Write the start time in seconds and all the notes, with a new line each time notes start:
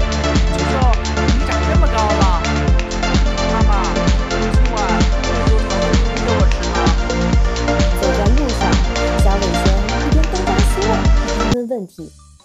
Already playing: D4 F4 A4
0.00 D2 F3 A3 D4 A4 D5, closed hi-hat
0.12 open hi-hat, shaker
0.24 D2 F3 A3 D4 A4 E5, closed hi-hat, shaker
0.35 kick, snare, closed hi-hat, shaker
0.47 D2 F3 A3 D4 A4 E5, closed hi-hat
0.58 D2 F3 A3 D4 A4 F5, open hi-hat, shaker
0.70 closed hi-hat, shaker
0.82 D2 F3 A3 D4 A4 D5, kick, closed hi-hat, shaker
0.93 finger snap, closed hi-hat, shaker
1.05 open hi-hat, shaker
1.17 D2 F3 A3 D4 A4 F5, closed hi-hat, shaker
1.28 kick, snare, closed hi-hat, shaker
1.40 D2 F3 A3 D4 A4 E5, closed hi-hat, shaker
1.52 D2 F3 A3 D4 A4 E5, finger snap, open hi-hat, shaker
1.63 closed hi-hat, shaker
1.75 D2 F3 A3 D4 A4 E5, kick, closed hi-hat, shaker
1.86 D2 F3 A3 D4 A4 D5, closed hi-hat
1.98 open hi-hat, shaker
2.10 D2 F3 A3 D4 A4 E5, open hi-hat, shaker
2.21 kick, snare, closed hi-hat, shaker
2.33 D2 F3 A3 D4 A4 E5, closed hi-hat
2.45 D2 F3 A3 D4 A4 F5, finger snap, open hi-hat, shaker
2.56 closed hi-hat, shaker
2.68 F1 F3 A3 C4 A4 C5, kick, closed hi-hat, shaker
2.79 finger snap, closed hi-hat, shaker
2.91 open hi-hat, shaker
3.03 F1 F3 A3 C4 A4 F5, closed hi-hat, shaker
3.14 kick, snare, closed hi-hat, shaker
3.26 F1 F3 A3 C4 A4 D5, closed hi-hat, shaker
3.38 F1 F3 A3 C4 A4 D5, open hi-hat, shaker
3.49 closed hi-hat, shaker
3.61 F1 F3 A3 A4 D5, kick, closed hi-hat, shaker
3.72 F1 F3 A3 C4 A4 C5, closed hi-hat
3.84 open hi-hat, shaker
3.96 F1 F3 A3 C4 A4 D5, closed hi-hat, shaker
4.07 kick, snare, closed hi-hat, shaker
4.19 F1 F3 A3 C4 A4 D5, closed hi-hat
4.31 F1 F3 A3 C4 A4 F5, open hi-hat, shaker
4.42 closed hi-hat, shaker
4.54 F1 F3 A3 C4 A4 C5, kick, closed hi-hat, shaker
4.65 finger snap, closed hi-hat, shaker
4.77 open hi-hat, shaker
4.89 F1 F3 A3 C4 A4 F5, closed hi-hat, shaker
5.00 kick, snare, closed hi-hat, shaker
5.12 F1 F3 A3 C4 A4 D5, closed hi-hat, shaker
5.24 F1 F3 A3 C4 A4 D5, finger snap, open hi-hat, shaker
5.35 closed hi-hat, shaker
5.47 F1 F3 A3 C4 A4 D5, kick, snare, closed hi-hat, swell, shaker
5.59 F1 F3 A3 C4 A4 C5, closed hi-hat
5.70 F1 F3 A3 C4 A4 D5, open hi-hat, shaker
5.82 F1 F3 A3 C4 A4 D5, open hi-hat, shaker
5.93 kick, snare, closed hi-hat, shaker
6.05 F1 F3 A3 C4 A4 F5, closed hi-hat, shaker
6.17 finger snap, open hi-hat, shaker
6.28 F2 F3 A3 C4 A4 C5, closed hi-hat, shaker
6.40 A#1 A#3 D4 A#4 D5, kick, closed hi-hat, ride, shaker
6.52 finger snap, closed hi-hat, shaker
6.63 open hi-hat, shaker
6.75 A#1 F3 A#3 D4 A#4 G5, closed hi-hat, shaker
6.86 kick, snare, closed hi-hat, ride, shaker
6.98 A#1 F3 A#3 D4 A#4 F5, closed hi-hat, shaker
7.10 A#1 F3 A#3 D4 A#4 C5 F5, open hi-hat, shaker
7.21 closed hi-hat, shaker
7.33 A#1 F3 A#3 D4 A#4 F5, kick, closed hi-hat, ride, shaker
7.45 A#1 F3 A#3 D4 A#4 D5, closed hi-hat
7.56 open hi-hat, shaker
7.68 A#1 F3 A#3 D4 A#4 D5 F5, closed hi-hat, shaker
7.79 kick, snare, closed hi-hat, ride, shaker
7.91 A#1 F3 A#3 D4 A#4 F5, closed hi-hat
8.03 A#1 F3 A#3 D4 A#4 C5 G5, open hi-hat, shaker
8.14 closed hi-hat, shaker
8.26 A#1 F3 A#3 D4 A#4 D5, kick, closed hi-hat, ride, shaker
8.38 finger snap, closed hi-hat, shaker
8.49 open hi-hat, shaker
8.61 A#1 F3 A#3 D4 A#4 G5, closed hi-hat, shaker
8.72 kick, snare, closed hi-hat, ride, shaker
8.84 A#1 F3 A#3 D4 A#4 F5, closed hi-hat, shaker
8.96 A#1 F3 A#3 D4 A#4 D5 F5, finger snap, open hi-hat, shaker
9.07 closed hi-hat, shaker
9.19 A#1 F3 A#3 D4 A#4 F5, kick, closed hi-hat, ride, shaker
9.31 A#1 F3 A#3 D4 A#4 D5, closed hi-hat
9.42 open hi-hat, shaker
9.54 A#1 F3 A#3 D4 A#4 F5, open hi-hat, shaker
9.65 kick, snare, closed hi-hat, ride, shaker
9.77 A#1 F3 A#3 D4 A#4 F5, closed hi-hat
9.89 A#1 F3 A#3 D4 A#4 G5, finger snap, open hi-hat, shaker
10.00 closed hi-hat, shaker
10.12 G1 G3 A#3 D4 G4 A#4 D5, kick, closed hi-hat, ride, shaker
10.24 finger snap, closed hi-hat, shaker
10.35 open hi-hat, shaker
10.47 G1 G3 A#3 D4 A#4 F5, closed hi-hat, shaker
10.59 kick, snare, closed hi-hat, ride, shaker
10.70 G1 G3 A#3 D4 A#4 E5, closed hi-hat, shaker
10.82 G1 G3 A#3 D4 A#4 E5, open hi-hat, shaker
10.93 closed hi-hat, shaker
11.05 G1 G3 A#3 D4 A#4 E5, kick, closed hi-hat, ride, shaker
11.17 G1 G3 A#3 D4 A#4 D5, closed hi-hat
11.28 open hi-hat, shaker
11.40 G1 G3 A#3 D4 A#4 E5, closed hi-hat, shaker